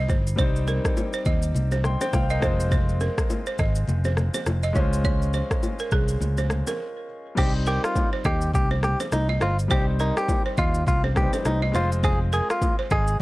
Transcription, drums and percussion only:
0.08 kick loud
0.08 high bongo medium
0.08 shaker medium
0.27 shaker medium
0.38 kick loud
0.38 low conga medium
0.38 shaker medium
0.56 shaker soft
0.67 low bongo medium
0.67 shaker medium
0.85 kick loud
0.85 cross-stick loud
0.85 shaker medium
0.97 high bongo medium
0.97 shaker medium
1.13 shaker medium
1.25 kick loud
1.25 shaker medium
1.42 shaker medium
1.54 low conga medium
1.54 shaker medium
1.71 low bongo medium
1.71 shaker medium
1.84 cross-stick medium
1.84 low conga medium
1.84 shaker medium
2.01 low bongo medium
2.01 shaker loud
2.13 kick medium
2.13 cross-stick medium
2.13 high bongo medium
2.13 shaker medium
2.30 shaker medium
2.41 kick loud
2.41 cross-stick loud
2.41 high bongo medium
2.41 shaker medium
2.60 shaker medium
2.71 kick loud
2.71 low conga medium
2.71 shaker medium
2.89 shaker medium
3.00 low bongo medium
3.00 shaker soft
3.18 kick loud
3.18 cross-stick loud
3.18 shaker medium
3.30 high bongo medium
3.30 shaker medium
3.46 shaker medium
3.58 kick loud
3.58 cross-stick medium
3.58 shaker medium
3.75 shaker medium
3.88 low conga medium
3.88 shaker medium
4.04 low bongo medium
4.04 shaker medium
4.17 cross-stick medium
4.17 low conga medium
4.17 shaker medium
4.34 low bongo medium
4.34 shaker loud
4.46 cross-stick medium
4.46 high bongo medium
4.46 shaker medium
4.63 shaker medium
4.75 kick loud
4.75 high bongo medium
4.75 shaker medium
4.93 shaker loud
5.04 kick loud
5.04 low conga medium
5.04 shaker medium
5.22 shaker medium
5.33 low bongo medium
5.33 shaker soft
5.51 kick loud
5.51 cross-stick loud
5.51 shaker medium
5.63 high bongo medium
5.63 shaker medium
5.79 shaker medium
5.91 kick loud
5.91 cross-stick loud
5.91 shaker medium
6.08 shaker medium
6.21 low conga medium
6.21 shaker medium
6.37 low bongo medium
6.37 shaker medium
6.50 cross-stick medium
6.50 low conga medium
6.50 shaker medium
6.67 low bongo medium
6.67 shaker loud
7.37 kick loud
7.37 crash loud
7.37 low conga medium
7.37 shaker medium
7.66 shaker medium
7.84 cross-stick loud
7.84 shaker medium
7.96 kick medium
7.96 high bongo medium
7.96 shaker medium
8.24 kick loud
8.24 cross-stick loud
8.24 shaker medium
8.41 shaker medium
8.53 kick medium
8.53 low conga medium
8.53 shaker medium
8.71 low bongo medium
8.83 cross-stick loud
8.83 low conga medium
8.83 shaker medium
9.00 low bongo medium
9.00 shaker medium
9.12 cross-stick medium
9.12 high bongo medium
9.12 shaker medium
9.29 high bongo medium
9.41 cross-stick loud
9.41 high bongo medium
9.41 shaker medium
9.59 shaker medium
9.70 kick loud
9.70 low conga medium
9.70 shaker medium
9.99 shaker medium
10.17 cross-stick loud
10.17 shaker medium
10.29 kick medium
10.29 high bongo medium
10.29 shaker medium
10.57 kick loud
10.57 shaker medium
10.74 shaker medium
10.87 kick medium
10.87 low conga medium
10.87 shaker medium
11.04 low bongo medium
11.16 kick loud
11.16 cross-stick loud
11.16 low conga medium
11.16 shaker medium
11.33 low bongo medium
11.33 shaker medium
11.45 cross-stick medium
11.45 high bongo medium
11.45 shaker medium
11.62 high bongo medium
11.73 high bongo medium
11.73 shaker medium
11.92 shaker medium
12.03 kick loud
12.03 low conga medium
12.03 shaker medium
12.32 shaker medium
12.50 cross-stick loud
12.50 shaker medium
12.62 kick medium
12.62 high bongo medium
12.62 shaker medium
12.90 kick loud
12.90 cross-stick loud
12.90 shaker medium
13.07 shaker medium

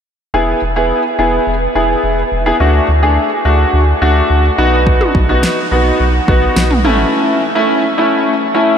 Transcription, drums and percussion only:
4.87 kick loud
5.01 mid tom medium
5.15 kick medium
5.43 snare loud
6.28 kick medium
6.56 snare loud
6.71 mid tom medium
6.85 mid tom medium

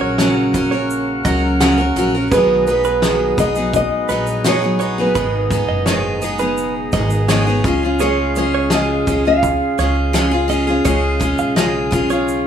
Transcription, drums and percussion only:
0.18 snare loud
0.18 shaker medium
0.54 kick medium
0.54 shaker medium
0.90 shaker medium
1.25 kick loud
1.25 shaker medium
1.60 snare loud
1.60 shaker medium
1.97 shaker soft
2.32 kick loud
2.32 shaker medium
2.67 shaker medium
2.84 shaker medium
3.02 snare loud
3.02 shaker medium
3.38 kick medium
3.38 shaker medium
3.55 shaker medium
3.74 kick medium
3.74 shaker medium
4.09 shaker medium
4.27 shaker medium
4.44 snare loud
4.44 shaker medium
4.80 shaker soft
5.15 kick loud
5.15 shaker medium
5.51 kick loud
5.51 shaker medium
5.86 snare loud
5.86 shaker medium
6.22 shaker medium
6.39 shaker medium
6.57 shaker medium
6.92 kick loud
6.92 shaker medium
7.10 shaker medium
7.28 snare loud
7.28 shaker medium
7.64 kick loud
7.64 shaker soft
7.99 shaker medium
8.36 shaker medium
8.70 snare loud
8.70 shaker medium
9.07 kick medium
9.07 shaker medium
9.43 kick loud
9.43 shaker medium
9.78 snare soft
9.78 shaker medium
10.14 snare loud
10.14 shaker medium
10.50 shaker soft
10.85 kick loud
10.85 shaker medium
11.21 kick loud
11.21 shaker medium
11.38 shaker medium
11.56 snare loud
11.56 shaker medium
11.92 kick medium
11.92 shaker medium
12.10 shaker medium
12.28 shaker medium

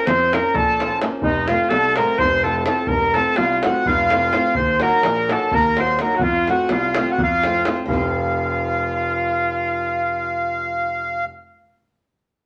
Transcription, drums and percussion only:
0.07 davul high medium
0.20 davul high soft
0.33 davul high medium
0.55 davul low medium
0.80 davul high medium
0.91 davul high soft
1.02 davul high medium
1.22 davul low medium
1.48 davul high medium
1.71 davul high medium
1.83 davul high soft
1.96 davul high medium
2.19 davul low medium
2.55 davul high soft
2.66 davul high medium
2.87 davul low medium
3.14 davul high medium
3.36 davul high medium
3.50 davul high soft
3.63 davul high medium
3.86 davul low medium
4.10 davul high medium
4.22 davul high soft
4.33 davul high medium
4.55 davul low loud
4.80 davul high medium
5.03 davul high medium
5.17 davul high soft
5.29 davul high medium
5.52 davul low loud
5.77 davul high medium
5.88 davul high soft
5.99 davul high medium
6.19 davul low medium
6.34 davul high soft
6.48 davul high medium
6.59 davul high soft
6.69 davul high medium
6.83 davul high soft
6.95 davul high medium
7.07 davul high soft
7.18 davul low medium
7.43 davul high medium
7.54 davul high soft
7.65 davul high medium
7.76 davul high soft
7.88 davul low medium

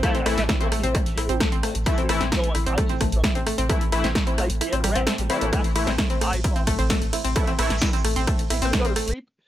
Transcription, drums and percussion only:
0.03 kick loud
0.03 cross-stick loud
0.03 closed hi-hat medium
0.15 closed hi-hat soft
0.26 cross-stick loud
0.26 open hi-hat loud
0.38 snare medium
0.38 closed hi-hat soft
0.49 kick loud
0.49 cross-stick medium
0.49 snare loud
0.49 closed hi-hat medium
0.61 closed hi-hat medium
0.72 cross-stick loud
0.72 open hi-hat medium
0.83 closed hi-hat medium
0.95 kick loud
0.95 cross-stick loud
0.95 closed hi-hat medium
1.06 closed hi-hat medium
1.18 cross-stick medium
1.18 open hi-hat loud
1.29 closed hi-hat soft
1.40 kick loud
1.40 cross-stick loud
1.40 snare loud
1.40 closed hi-hat medium
1.52 closed hi-hat soft
1.63 cross-stick medium
1.63 open hi-hat medium
1.75 closed hi-hat soft
1.86 kick loud
1.86 cross-stick medium
1.86 closed hi-hat medium
1.98 closed hi-hat medium
2.09 cross-stick medium
2.09 open hi-hat loud
2.21 snare medium
2.21 closed hi-hat medium
2.32 kick loud
2.32 cross-stick medium
2.32 snare loud
2.32 closed hi-hat medium
2.44 closed hi-hat medium
2.55 cross-stick medium
2.55 open hi-hat medium
2.66 closed hi-hat medium
2.78 kick loud
2.78 cross-stick loud
2.78 closed hi-hat medium
2.89 closed hi-hat medium
3.01 kick medium
3.01 cross-stick loud
3.01 open hi-hat loud
3.12 closed hi-hat soft
3.24 kick loud
3.24 cross-stick medium
3.24 snare loud
3.24 closed hi-hat medium
3.35 closed hi-hat medium
3.47 cross-stick loud
3.47 open hi-hat medium
3.58 closed hi-hat medium
3.69 kick loud
3.69 cross-stick loud
3.69 closed hi-hat loud
3.81 closed hi-hat medium
3.92 cross-stick medium
3.92 open hi-hat loud
4.04 snare medium
4.04 closed hi-hat medium
4.15 kick loud
4.15 cross-stick medium
4.15 snare loud
4.15 closed hi-hat medium
4.27 closed hi-hat medium
4.38 cross-stick medium
4.38 open hi-hat medium
4.50 closed hi-hat medium
4.61 cross-stick medium
4.61 closed hi-hat loud
4.73 closed hi-hat medium
4.84 cross-stick loud
4.84 open hi-hat loud
4.95 closed hi-hat medium
5.07 cross-stick loud
5.07 snare loud
5.07 closed hi-hat loud
5.18 closed hi-hat medium
5.30 cross-stick medium
5.30 open hi-hat medium
5.41 closed hi-hat medium
5.53 kick loud
5.53 cross-stick medium
5.53 closed hi-hat loud
5.53 ride medium
5.64 closed hi-hat medium
5.76 cross-stick medium
5.76 open hi-hat loud
5.76 ride medium
5.87 snare medium
5.87 closed hi-hat medium
5.98 kick loud
5.98 cross-stick medium
5.98 snare loud
5.98 closed hi-hat medium
5.98 ride medium
6.10 closed hi-hat medium
6.21 cross-stick medium
6.21 open hi-hat loud
6.21 ride medium
6.33 closed hi-hat medium
6.44 kick loud
6.44 cross-stick medium
6.44 closed hi-hat loud
6.44 ride medium
6.56 closed hi-hat medium
6.67 kick medium
6.67 cross-stick medium
6.67 open hi-hat loud
6.67 ride medium
6.79 closed hi-hat medium
6.90 kick loud
6.90 cross-stick medium
6.90 snare loud
6.90 closed hi-hat loud
6.90 ride medium
7.02 closed hi-hat medium
7.13 cross-stick medium
7.13 open hi-hat medium
7.13 ride medium
7.25 closed hi-hat medium
7.36 kick loud
7.36 cross-stick medium
7.36 closed hi-hat loud
7.36 ride medium
7.47 closed hi-hat medium
7.59 cross-stick medium
7.59 open hi-hat loud
7.59 ride medium
7.70 snare medium
7.70 closed hi-hat medium
7.82 kick loud
7.82 cross-stick medium
7.82 snare loud
7.82 closed hi-hat loud
7.82 ride medium
7.93 closed hi-hat medium
8.05 cross-stick medium
8.05 open hi-hat loud
8.05 ride medium
8.16 closed hi-hat medium
8.27 kick loud
8.27 cross-stick medium
8.27 closed hi-hat loud
8.27 ride medium
8.39 closed hi-hat medium
8.50 cross-stick medium
8.50 open hi-hat loud
8.50 ride medium
8.62 closed hi-hat medium
8.73 kick loud
8.73 cross-stick medium
8.73 snare loud
8.73 closed hi-hat loud
8.73 ride medium
8.85 closed hi-hat medium
8.96 cross-stick medium
8.96 open hi-hat loud
8.96 ride medium
9.08 closed hi-hat medium

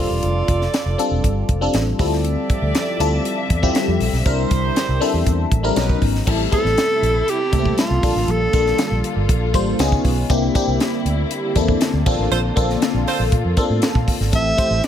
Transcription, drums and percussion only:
0.23 closed hi-hat medium
0.48 kick medium
0.48 closed hi-hat medium
0.62 snare soft
0.74 snare loud
0.74 closed hi-hat medium
0.99 closed hi-hat medium
1.24 kick medium
1.24 closed hi-hat medium
1.49 kick medium
1.49 closed hi-hat medium
1.74 snare loud
1.74 closed hi-hat medium
1.99 kick loud
1.99 open hi-hat medium
2.13 snare soft
2.25 closed hi-hat medium
2.50 kick medium
2.50 closed hi-hat medium
2.75 snare loud
2.75 closed hi-hat medium
3.00 closed hi-hat medium
3.25 closed hi-hat medium
3.50 kick medium
3.50 closed hi-hat medium
3.63 kick medium
3.75 snare loud
3.75 closed hi-hat medium
4.00 open hi-hat medium
4.14 snare soft
4.26 kick loud
4.26 closed hi-hat medium
4.51 kick medium
4.51 closed hi-hat medium
4.76 snare loud
4.76 closed hi-hat medium
5.02 open hi-hat medium
5.27 kick medium
5.27 closed hi-hat medium
5.52 kick medium
5.52 closed hi-hat medium
5.76 snare loud
5.76 closed hi-hat medium
5.89 kick medium
6.02 kick medium
6.02 open hi-hat medium
6.15 snare soft
6.27 kick loud
6.27 crash medium
6.52 kick loud
6.52 closed hi-hat medium
6.66 snare soft
6.78 snare loud
6.78 closed hi-hat medium
7.03 closed hi-hat medium
7.28 closed hi-hat medium
7.53 kick loud
7.53 closed hi-hat medium
7.66 kick medium
7.78 snare loud
7.78 closed hi-hat medium
8.03 kick loud
8.03 open hi-hat medium
8.17 snare soft
8.28 closed hi-hat medium
8.53 kick loud
8.53 closed hi-hat medium
8.66 snare soft
8.78 snare loud
8.78 closed hi-hat medium
9.04 closed hi-hat medium
9.29 kick medium
9.29 closed hi-hat medium
9.54 kick medium
9.54 closed hi-hat medium
9.79 snare loud
9.79 closed hi-hat medium
9.92 kick medium
10.05 kick medium
10.05 open hi-hat medium
10.30 kick loud
10.30 closed hi-hat medium
10.55 kick loud
10.55 closed hi-hat medium
10.80 snare loud
10.80 closed hi-hat medium
11.06 closed hi-hat medium
11.31 closed hi-hat medium
11.56 kick loud
11.56 closed hi-hat medium
11.68 kick medium
11.81 snare loud
11.81 closed hi-hat medium
12.06 kick loud
12.06 crash medium
12.32 closed hi-hat medium
12.57 kick loud
12.57 closed hi-hat medium
12.70 snare soft
12.82 snare loud
12.82 closed hi-hat medium
13.08 open hi-hat medium
13.32 kick medium
13.32 closed hi-hat medium
13.57 kick loud
13.57 closed hi-hat medium
13.82 snare loud
13.82 closed hi-hat medium
13.95 kick medium
14.08 kick medium
14.08 open hi-hat medium
14.21 snare soft
14.33 kick loud
14.33 closed hi-hat medium
14.58 kick medium
14.58 closed hi-hat medium
14.84 snare loud
14.84 closed hi-hat medium

